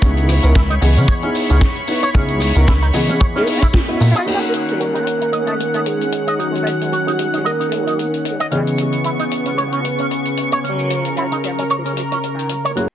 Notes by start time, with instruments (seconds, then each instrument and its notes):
Already playing: analog synth pad C#5 B5 C#6
0.02 analog synth bass C#2, grand piano B3 D#4 E4 G#4, clean electric guitar C#4, kick, closed hi-hat, shaker
0.17 closed hi-hat
0.29 cross-stick, open hi-hat, shaker
0.43 analog synth bass C#2, grand piano B3 D#4 E4 A#4, closed hi-hat, shaker
0.55 analog synth bass C#2, clean electric guitar E4, kick, snare, closed hi-hat, shaker
0.70 clean electric guitar D#4, cross-stick, closed hi-hat
0.81 analog synth bass C#2, grand piano E3 B3 G#4 D#5, open hi-hat, shaker
0.96 analog synth bass C#3, clean electric guitar C#4, closed hi-hat, shaker
1.08 clean electric guitar C#5, kick, closed hi-hat, shaker
1.22 grand piano B3 D#4 E4 G#4, clean electric guitar C#4, closed hi-hat
1.35 open hi-hat, shaker
1.49 analog synth bass C#2, grand piano B3 D#4 E4 G#4, clean electric guitar C#4, closed hi-hat, shaker
1.61 kick, snare, closed hi-hat, shaker
1.76 closed hi-hat
1.87 grand piano B3 D#4 E4 B4, open hi-hat, shaker
2.03 clean electric guitar C#5, closed hi-hat, shaker
2.14 analog synth bass C#2, grand piano B3 D#4 E4 G#4, clean electric guitar C#4, kick, closed hi-hat, shaker
2.28 closed hi-hat
2.40 cross-stick, open hi-hat, shaker
2.55 analog synth bass C#2, grand piano B3 D#4 E4 A#4, closed hi-hat, shaker
2.67 analog synth bass C#2, clean electric guitar E4, kick, snare, closed hi-hat, shaker
2.82 clean electric guitar D#4, cross-stick, closed hi-hat
2.93 analog synth bass C#2, grand piano E3 B3 G#4 D#5, open hi-hat, shaker
3.09 analog synth bass C#3, clean electric guitar C#4, closed hi-hat, shaker
3.20 clean electric guitar C#5, kick, closed hi-hat, shaker
3.35 grand piano B3 D#4 E4 G#4, clean electric guitar C#4, snare, closed hi-hat
3.47 open hi-hat, shaker
3.62 clean electric guitar E4, kick, closed hi-hat, shaker
3.73 kick, snare, closed hi-hat, shaker
3.88 grand piano B3 E4 F#4 D#5, closed hi-hat
4.00 analog synth bass A#2, open hi-hat, shaker
4.15 clean electric guitar G#4, closed hi-hat, shaker
4.26 analog synth pad D#3 C#4 F#5, grand piano A#3 C#4 D#4 F#4, clean electric guitar D#4, closed hi-hat, crash
4.41 closed hi-hat
4.54 closed hi-hat
4.69 closed hi-hat
4.80 clean electric guitar F#4, soft synth lead A#4, closed hi-hat
4.94 clean electric guitar D#4, closed hi-hat
5.07 closed hi-hat
5.21 clean electric guitar D#4, closed hi-hat
5.33 clean electric guitar D#5, closed hi-hat
5.47 clean electric guitar D#4, closed hi-hat
5.60 closed hi-hat
5.74 clean electric guitar D#4, closed hi-hat
5.86 soft synth lead G#4, closed hi-hat
6.01 closed hi-hat
6.12 closed hi-hat
6.27 clean electric guitar D#5, closed hi-hat
6.39 clean electric guitar D#4, soft synth lead F#4, closed hi-hat
6.55 closed hi-hat
6.67 closed hi-hat
6.81 closed hi-hat
6.92 clean electric guitar F#4, closed hi-hat
7.07 clean electric guitar D#4, closed hi-hat
7.19 closed hi-hat
7.34 clean electric guitar D#4, closed hi-hat
7.45 soft synth lead A#4, clean electric guitar D#5, closed hi-hat
7.60 clean electric guitar D#4, closed hi-hat
7.72 closed hi-hat
7.87 clean electric guitar D#4, closed hi-hat
7.99 closed hi-hat
8.14 closed hi-hat
8.25 closed hi-hat
8.40 clean electric guitar D#5, closed hi-hat
8.51 grand piano C#3 E3 B3 G#4 D#5, analog synth pad C#3 B3 C#6, clean electric guitar C#4, closed hi-hat
8.67 closed hi-hat
8.78 closed hi-hat
8.92 closed hi-hat
9.04 clean electric guitar E4, closed hi-hat
9.19 clean electric guitar D#4, closed hi-hat
9.31 closed hi-hat
9.46 clean electric guitar C#4, closed hi-hat
9.58 clean electric guitar C#5, closed hi-hat
9.72 clean electric guitar C#4, closed hi-hat
9.85 closed hi-hat
9.99 clean electric guitar C#4, closed hi-hat
10.11 closed hi-hat
10.25 closed hi-hat
10.37 closed hi-hat
10.52 clean electric guitar C#5, closed hi-hat
10.64 clean electric guitar C#4, analog synth pad A#4, closed hi-hat
10.79 closed hi-hat
10.90 closed hi-hat
11.05 closed hi-hat
11.17 clean electric guitar E4, closed hi-hat
11.32 clean electric guitar D#4, closed hi-hat
11.44 closed hi-hat
11.58 clean electric guitar C#4, closed hi-hat
11.70 clean electric guitar C#5, closed hi-hat
11.85 clean electric guitar C#4, closed hi-hat
11.97 closed hi-hat
12.12 clean electric guitar C#4, closed hi-hat
12.24 closed hi-hat
12.39 closed hi-hat
12.49 closed hi-hat
12.65 clean electric guitar C#5, closed hi-hat
12.76 grand piano F#2 A#3 C#4 E4 G#4, analog synth pad F#3 E4 A#4, clean electric guitar F#4, closed hi-hat